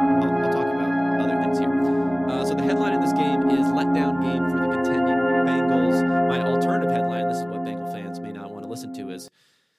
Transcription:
0.00 3.61 F2 medium
0.00 3.73 G#3 medium
0.00 3.62 C#4 medium
0.00 3.62 G#4 medium
0.00 3.62 E5 medium
0.00 3.64 G#5 medium
0.11 7.46 A#2 medium
3.61 7.70 F2 medium
3.61 7.69 F3 medium
3.61 7.70 F3 medium
3.61 7.71 C4 medium
3.82 7.90 G#4 medium
3.99 8.07 F5 medium

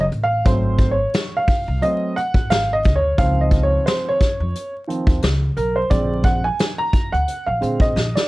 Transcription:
0.01 0.06 D#5 medium
0.12 0.40 A1 medium
0.12 closed hi-hat medium
0.23 0.46 F5 loud
0.45 1.03 G#1 loud
0.45 0.92 F#3 medium
0.45 0.93 A3 medium
0.45 0.93 C4 medium
0.45 0.92 C5 medium
0.45 kick loud
0.45 closed hi-hat medium
0.78 kick medium
0.78 closed hi-hat medium
0.91 1.38 C#5 medium
1.14 snare loud
1.14 closed hi-hat medium
1.37 1.83 F5 medium
1.48 kick medium
1.48 open hi-hat soft
1.68 1.80 C2 medium
1.82 2.12 F#3 medium
1.82 2.13 A3 soft
1.82 2.13 C4 medium
1.82 2.17 D#5 loud
1.82 closed hi-hat medium
2.16 2.51 F#5 loud
2.16 closed hi-hat medium
2.34 2.47 A1 medium
2.34 kick medium
2.34 closed hi-hat soft
2.50 2.87 G#1 medium
2.50 2.73 F5 loud
2.50 snare loud
2.50 closed hi-hat medium
2.73 2.96 D#5 loud
2.84 3.14 D2 medium
2.84 kick medium
2.84 closed hi-hat medium
2.96 3.19 C#5 medium
3.18 3.76 C#2 loud
3.18 4.16 D#3 medium
3.18 4.16 F3 medium
3.18 4.17 C4 medium
3.18 3.42 F5 loud
3.18 kick loud
3.18 closed hi-hat medium
3.41 3.64 D#5 medium
3.51 kick medium
3.51 closed hi-hat medium
3.63 3.87 C#5 medium
3.86 4.10 C5 medium
3.86 snare loud
3.86 closed hi-hat medium
4.09 4.73 C#5 medium
4.21 kick medium
4.21 snare soft
4.21 closed hi-hat medium
4.40 4.52 F2 medium
4.55 closed hi-hat loud
4.88 5.19 D#3 medium
4.88 5.19 F3 soft
4.88 5.19 C4 medium
4.88 closed hi-hat medium
5.07 5.20 D#2 medium
5.07 kick medium
5.07 closed hi-hat soft
5.22 5.51 C#2 medium
5.22 snare loud
5.22 closed hi-hat medium
5.57 5.85 B1 medium
5.57 5.77 A#4 medium
5.57 closed hi-hat medium
5.76 5.91 C5 medium
5.90 6.48 A#1 loud
5.90 6.38 D3 medium
5.90 6.38 G#3 medium
5.90 6.38 C4 medium
5.90 6.26 D5 medium
5.90 kick loud
5.90 closed hi-hat medium
6.23 6.45 F#5 loud
6.23 kick medium
6.23 closed hi-hat medium
6.44 6.80 G#5 loud
6.59 snare loud
6.59 closed hi-hat medium
6.78 7.10 A#5 loud
6.93 kick medium
6.93 closed hi-hat medium
7.12 7.25 D2 medium
7.12 7.48 F#5 medium
7.12 closed hi-hat soft
7.28 closed hi-hat loud
7.46 7.59 A#1 medium
7.46 7.82 F5 medium
7.61 7.90 A#2 medium
7.61 7.92 D3 medium
7.61 7.92 G#3 soft
7.61 7.92 C4 medium
7.61 closed hi-hat medium
7.80 8.16 D#5 medium
7.80 kick medium
7.80 closed hi-hat soft
7.96 8.12 A#1 loud
7.96 snare medium
8.15 8.28 D5 medium
8.15 snare medium

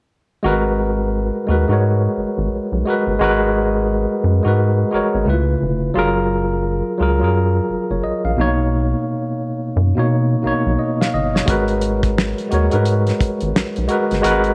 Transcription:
0.43 1.30 G#1 loud
0.43 1.41 G#3 medium
0.43 1.42 F#4 medium
0.43 1.43 A#4 medium
0.48 1.44 B4 loud
1.47 1.65 D#2 medium
1.47 1.67 G#3 medium
1.47 1.68 F#4 medium
1.47 1.68 A#4 medium
1.51 1.69 B4 medium
1.68 2.08 G#2 medium
1.68 2.79 G#3 medium
1.68 2.80 F#4 medium
1.68 2.80 A#4 medium
1.73 2.81 C#5 medium
2.17 2.26 G#1 soft
2.38 2.49 G#1 medium
2.52 2.60 B1 soft
2.72 2.83 B1 medium
2.86 3.18 G#3 medium
2.86 3.19 F#4 medium
2.86 3.20 A#4 medium
2.90 3.20 B4 medium
3.07 3.18 G1 medium
3.19 4.06 G#1 loud
3.19 4.34 G#3 loud
3.19 4.35 F#4 medium
3.19 4.35 A#4 medium
3.24 4.36 B4 loud
4.24 4.41 F#2 medium
4.43 4.84 G#2 medium
4.43 4.89 G#3 medium
4.43 4.90 F#4 medium
4.43 4.90 A#4 medium
4.48 4.91 B4 medium
4.91 5.02 G#1 soft
4.91 5.26 G#3 medium
4.91 5.27 F#4 medium
4.91 5.28 A#4 medium
4.95 5.28 C#5 medium
5.15 5.25 G#1 medium
5.25 5.56 C#2 medium
5.25 5.91 C#3 medium
5.25 5.92 A3 medium
5.25 5.92 E4 medium
5.25 5.93 F4 medium
5.30 5.94 B4 medium
5.62 5.90 F1 medium
5.94 6.82 F#1 loud
5.94 6.93 F#3 loud
5.94 6.94 F4 medium
5.94 6.94 G#4 medium
5.99 6.95 A#4 loud
6.98 7.23 C#2 medium
6.98 7.18 F#3 medium
6.98 7.19 F4 medium
6.98 7.20 G#4 medium
7.02 7.20 A#4 medium
7.20 7.60 F#2 medium
7.20 8.30 F#3 medium
7.20 8.31 F4 medium
7.20 8.32 G#4 medium
7.24 8.33 A#4 medium
7.70 7.78 F#1 soft
7.91 8.01 F#1 medium
7.91 8.03 C#5 soft
8.04 8.23 D#5 medium
8.25 8.35 A#1 medium
8.25 8.57 F5 medium
8.37 8.94 B1 medium
8.37 9.67 B2 medium
8.37 9.68 A#3 medium
8.37 9.69 D#4 medium
8.41 9.70 C#5 medium
9.76 9.93 F#2 medium
9.95 10.41 B2 medium
9.95 10.36 B2 medium
9.95 10.42 A#3 medium
9.95 10.42 D#4 medium
9.99 10.43 C#5 medium
10.43 10.53 B1 soft
10.43 11.41 B2 medium
10.43 11.42 A#3 medium
10.43 11.43 D#4 medium
10.47 10.80 C#5 medium
10.66 10.77 B1 medium
10.79 10.99 D#5 medium
11.01 11.13 F5 medium
11.01 snare medium
11.14 11.42 G1 medium
11.14 11.33 D#5 medium
11.35 11.67 C#5 medium
11.35 snare medium
11.46 12.34 G#1 loud
11.46 12.45 G#3 loud
11.46 12.45 F#4 medium
11.46 12.46 A#4 medium
11.46 kick loud
11.46 closed hi-hat medium
11.50 12.47 B4 loud
11.68 closed hi-hat soft
11.81 closed hi-hat medium
12.03 kick medium
12.03 closed hi-hat soft
12.18 finger snap medium
12.18 snare loud
12.38 closed hi-hat soft
12.49 12.69 D#2 medium
12.49 12.69 G#3 medium
12.49 12.71 F#4 medium
12.49 12.71 A#4 medium
12.49 closed hi-hat soft
12.54 12.72 C#5 medium
12.70 13.12 G#2 medium
12.70 13.82 G#3 medium
12.70 13.82 F#4 medium
12.70 13.83 A#4 medium
12.70 closed hi-hat soft
12.75 13.84 B4 medium
12.86 closed hi-hat medium
13.07 snare soft
13.07 closed hi-hat soft
13.21 13.29 G#1 soft
13.21 kick medium
13.21 closed hi-hat medium
13.41 13.53 G#1 medium
13.41 closed hi-hat soft
13.56 finger snap medium
13.56 snare loud
13.76 13.88 B1 medium
13.76 closed hi-hat soft
13.87 14.21 G#3 medium
13.87 14.21 F#4 medium
13.87 14.22 A#4 medium
13.87 closed hi-hat medium
13.92 14.23 B4 medium
14.11 14.22 G1 medium
14.11 snare soft
14.11 closed hi-hat soft
14.22 14.55 G#1 loud
14.22 14.55 G#3 loud
14.22 14.55 F#4 medium
14.22 14.55 A#4 medium
14.22 closed hi-hat medium
14.26 14.55 B4 loud
14.44 closed hi-hat soft

